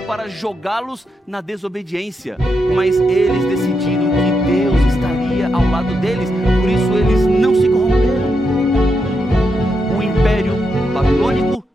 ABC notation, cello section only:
X:1
M:4/4
L:1/8
Q:1/4=104
K:Bm
V:1 name="Cello section" clef=bass
z8 | z4 F, E, F, E, | D, E, F,2 D, E, F, B, | A,2 F,2 A, B, A, G, |
F,2 E, F, A, B, C A, |]